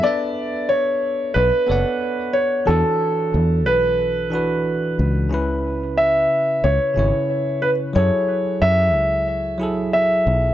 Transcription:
<<
  \new Staff \with { instrumentName = "Grand piano" } { \time 4/4 \key b \dorian \tempo 4 = 91 d''4 cis''4 b'4. cis''8 | a'4. b'2 r8 | r4 e''4 cis''4. b'8 | cis''4 e''2 e''4 | }
  \new Staff \with { instrumentName = "Tine electric piano" } { \time 4/4 \key b \dorian <b d' a' b' e''>2~ <b d' a' b' e''>8 <b a' cis'' d'' fis''>4. | <e d' fis' a'>2~ <e d' fis' a'>8 <e d' fis' b'>4. | <cis cis' e' b'>2~ <cis cis' e' b'>8 <cis cis' e' cis''>4. | <fis e' gis' a'>2~ <fis e' gis' a'>8 <fis e' gis' a'>4. | }
  \new Staff \with { instrumentName = "Fingered electric bass" } { \clef bass \time 4/4 \key b \dorian r2 b,,8 fis,,8 r4 | e,8 r8 e,8 b,,2 cis,8~ | cis,4. r8 cis,8 gis,,8 r4 | fis,8 r8 fis,8 cis,2 b,,8 | }
>>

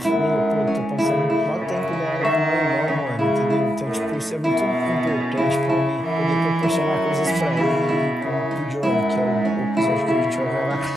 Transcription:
<<
  \new Staff \with { instrumentName = "Celesta" } { \time 7/8 \key fis \dorian \tempo 4 = 96 r2. r8 | cis'''2. r8 | r2 a''4.~ | a''4. r2 |
r2. r8 | }
  \new Staff \with { instrumentName = "Nylon-string guitar" } { \time 7/8 \key fis \dorian e'4 cis'8 e'8 e'4 dis'8 | e''4 cis'8 e'8 e'4 dis'8 | e'4 cis'8 e'8 e'4 dis'8 | e'4 cis'8 e'8 e'4 dis'8 |
e'4 cis'8 e'8 e'4 dis'8 | }
  \new Staff \with { instrumentName = "Cello" } { \clef bass \time 7/8 \key fis \dorian gis,4. a,4 cis4 | dis4 cis8 gis,4 a,8. r16 | b,4. cis4 e4 | fis4 e8 b,4 cis8. r16 |
gis,4. a,8 b,8 cis4 | }
  \new Staff \with { instrumentName = "Bass clarinet" } { \clef bass \time 7/8 \key fis \dorian fis,4. cis4 fis,8 r8 | fis,4. cis4 fis,8 r8 | fis,4. cis4 fis,8 r8 | fis,4. cis4 fis,8 r8 |
fis,4. cis4 fis,8 r8 | }
>>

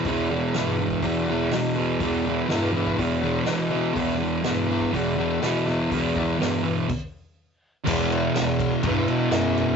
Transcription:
<<
  \new Staff \with { instrumentName = "Distorted electric guitar" } { \clef bass \time 4/4 \key e \minor \tempo 4 = 123 <e, b, e>8 <b, e>8 <e, b, e>8 <b, e>8 <e, b, e>8 <e, b, e>8 <e, b, e>8 <b, e>8 | <e, b, e>8 <b, e>8 <e, b, e>8 <b, e>8 <e, b, e>8 <e, b, e>8 <e, b, e>8 <b, e>8 | <e, b, e>8 <b, e>8 <e, b, e>8 <b, e>8 <e, b, e>8 <e, b, e>8 <e, b, e>8 <b, e>8 | <e, b, e>8 <b, e>8 <e, b, e>8 <b, e>8 r2 |
<e, b, e>2 <e, b, e>2 | }
  \new Staff \with { instrumentName = "Bass clarinet" } { \clef bass \time 4/4 \key e \minor e,4 g,4 e,4 b,4 | e,4 g,4 e,4 b,4 | e,4 g,4 e,4 b,4 | e,4 g,4 r2 |
e,4 e,4 g,8 b,8 fis,4 | }
  \new DrumStaff \with { instrumentName = "Drums" } \drummode { \time 4/4 <hho bd>4 <hho sn>8. bd16 <hho bd>4 <hho sn>4 | <hho bd>4 <hho sn>8. bd16 <hho bd>4 <hho sn>4 | <hho bd>4 <hho sn>8. bd16 <hho bd>4 <hho sn>8 sn8 | <hho bd>8 bd8 <hho sn>4 <cymc bd>4 r4 |
<cymc bd>8 cymc8 <cymc sn>8 <cymc bd>8 <cymc bd>8 cymc8 <cymc sn>8 cymc8 | }
>>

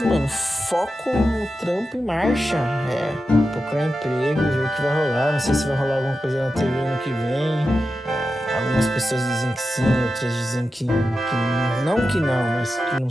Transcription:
<<
  \new Staff \with { instrumentName = "Bandoneon" } { \time 4/4 \key a \minor \tempo 4 = 111 << { a''8 g''8 g''8 a''2 r8 | d''8 f''4 e''8 f''8. a''16 g''16 f''8 a''16 | g''8 b''4 a''8 g''4. r8 | c''8 e''4 d''8 e''8. g''8. a''8~ |
a''8 g''8 g''8 a''2 r8 | c''8 e''4 d''8 e''8 d''4 c''8 | } \\ { e''4. e''2 r8 | <f' a'>8 <a' d''>4. <a' d''>2 | <b' d''>8 <d'' g''>4. <b' d''>2 | <f' a'>8 <a' c''>4. <a' c''>8. c''8. <c'' e''>8~ |
<c'' e''>4. <c'' e''>2 r8 | <e' g'>8 <g' c''>4. b'8 <f' b'>4 <e' g'>8 | } >> }
  \new Staff \with { instrumentName = "Nylon-string guitar" } { \time 4/4 \key a \minor <cis e a cis' g'>8 r4. <cis e a cis' g'>8 r4. | <d a d' f'>8 r4. <d a d' f'>8 r4. | <d g b d' g'>8 r4. <d g b d' g'>8 r4. | <c f a c' f'>8 r4. <c f a c' f'>8 r4. |
<e a c' e'>8 r4. <e a c' e'>8 r4. | <g c' e'>8 r4. <g b f'>8 r4. | }
  \new Staff \with { instrumentName = "Double bass" } { \clef bass \time 4/4 \key a \minor cis,8 r4. cis,8 r4 c,8 | d,8 r4. a,,8 r4. | g,,8 r4. d,8 r4. | f,8 r4. c,8 r4. |
a,,8 r4. e,,8 r4. | g,,8 r4. g,,8 r4. | }
>>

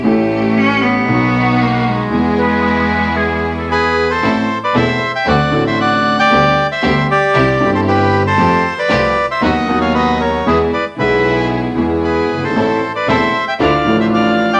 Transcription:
<<
  \new Staff \with { instrumentName = "Bandoneon" } { \time 4/4 \key a \minor \tempo 4 = 115 r1 | r2. <gis' b'>8. <a' c''>16~ | <a' c''>8. <b' d''>16 <c'' e''>8. <e'' g''>16 <d'' fis''>8. <c'' e''>16 <d'' fis''>8. <d'' g''>16~ | <d'' g''>8. <c'' e''>8. <g' d''>4~ <g' d''>16 <a' c''>16 <g' b'>8. <a' c''>16~ |
<a' c''>8. <b' d''>4 <c'' e''>16 <dis'' fis''>8. <cis'' f''>16 <b' dis''>8 <bes' cis''>8 | <gis' b'>8 <b' d''>8 <b' e''>4 r4 <gis' b'>8. <a' c''>16~ | <a' c''>8. <b' d''>16 <c'' e''>8. <e'' g''>16 <d'' f''>8. <c'' e''>16 <d'' f''>8. <d'' g''>16 | }
  \new Staff \with { instrumentName = "Flute" } { \time 4/4 \key a \minor r1 | r8 b'4. gis'8. a'16 gis'4 | r1 | r1 |
r1 | r1 | r1 | }
  \new Staff \with { instrumentName = "String section" } { \time 4/4 \key a \minor <a cis' g'>2 <b dis' fis'>2 | <b e' gis'>1 | <c' e' a'>8 r8 <c' e' a'>8 r8 <c' d' fis'>8 <c' d' fis'>4. | <b d' g'>8 r8 <b d' g'>8 r8 <c' e' g'>8 <c' e' g'>4. |
<a f' g'>8 r8 <a f' g'>8 r8 <b dis' fis'>8 <b dis' fis'>4. | <b e' gis'>8 r8 <b e' gis'>4. <b e' gis'>4. | <c' e' a'>8 r8 <c' e' a'>8 r8 <d' e' f'>8 <d' f'>4. | }
  \new Staff \with { instrumentName = "Cello" } { \time 4/4 \key a \minor a4 cis'8 b4. bes8 gis8~ | gis2. r4 | r1 | r1 |
r1 | r1 | r1 | }
  \new Staff \with { instrumentName = "Upright piano" } { \clef bass \time 4/4 \key a \minor << { <a,, a, e a cis' g'>2 <b,, b, dis fis b fis'>2 | <e, e gis b gis'>1 | <a,, a, e a c' a'>8 r8 <e,, e, e a c' a'>8 r8 <d, d a c' fis'>8 <a,, a, d a c' fis'>4. | <d, d g b g'>8 r8 <d, d g b g'>8 r8 <c, c e g c' g'>8 <g,, g, e g c' g'>4. |
<f, f a c' g'>8 r8 <c, c f a c' g'>8 r8 <dis, dis fis b fis'>8 <dis, dis fis b fis'>4. | <e, e gis b gis'>8 r8 <b,, b, e gis b gis'>4. <e, e gis b gis'>4. | <a,, a, e a c' a'>8 r8 <e,, e, e a c' a'>8 r8 <d, d e a d' f'>8 <a,, a, f a d' f'>4. | } \\ { r1 | r1 | r1 | r1 |
r1 | r2. r8 r32 fis,,32 g,,32 gis,,32 | r1 | } >> }
  \new Staff \with { instrumentName = "Double bass" } { \clef bass \time 4/4 \key a \minor a,,2 b,,2 | e,1 | a,,8 r8 e,,8 r8 d,8 a,,4. | d,8 r8 d,8 r8 c,8 g,,4. |
f,8 r8 c,8 r8 dis,8 dis,4. | e,8 r8 b,,4. e,4 g,,8 | a,,8 r8 e,,8 r8 d,8 a,,4. | }
>>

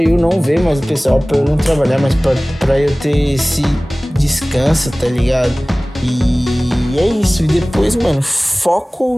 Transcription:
<<
  \new Staff \with { instrumentName = "Synth arpeggio sound" } { \time 4/4 \key a \lydian \tempo 4 = 117 a16 r16 a'16 a16 a16 r16 a'16 e'16 a16 r16 a'16 e'16 a'16 r16 e'16 a,16 | e16 r16 e'16 e16 e16 r16 e'16 b16 e16 r16 e'16 e16 e16 r16 e'16 b16 | cis16 r16 cis'16 cis16 cis16 r16 cis'16 gis16 cis16 r16 cis'16 cis16 cis16 r16 cis'16 gis16 | fis16 r16 fis'16 fis16 fis16 r16 fis'16 cis'16 fis16 r16 fis'16 fis16 fis16 r16 fis'16 cis'16 | }
  \new Staff \with { instrumentName = "Fingered electric bass" } { \clef bass \time 4/4 \key a \lydian a,,8 a,8 a,,8 a,8 a,,8 a,8 a,,8 a,8 | e,8 e,,8 e,8 e,,8 e,8 e,,8 e,8 e,,8 | e,8 e,,8 e,8 e,,8 e,8 e,,8 e,8 e,,8 | e,8 e,,8 e,8 e,,8 e,8 e,,8 e,8 e,,8 | }
  \new DrumStaff \with { instrumentName = "Drums" } \drummode { \time 4/4 <hh bd>16 hh16 hh16 hh16 <hh bd sn>16 hh16 hh16 hh16 <hh bd>16 hh16 hh16 <hh bd>16 <hh bd sn>16 hh16 <hh sn>16 <hh sn>16 | <cymc hh bd>16 hh16 hho16 hh16 <hc hh bd sn>16 hh16 hho16 hh16 <hh bd>16 hh16 hho16 hh16 <hc hh bd sn>16 hh16 hho16 hh16 | <hh bd>16 hh16 hho16 hh16 <hc hh bd sn>16 hh16 hho16 hh16 <hh bd>16 hh16 hho16 hh16 <hc hh bd sn>16 hh16 hho16 hh16 | <hh bd>16 hh16 hho16 hh16 <hc hh bd sn>16 hh16 hho16 hh16 <hh bd>16 hh16 hho16 hh16 <hc hh bd sn>16 hh16 hho16 hh16 | }
>>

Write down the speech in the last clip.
eu não ver mais o pessoal, pra eu não trabalhar, mas pra eu ter esse descanso, tá ligado? E é isso. E depois, mano, foco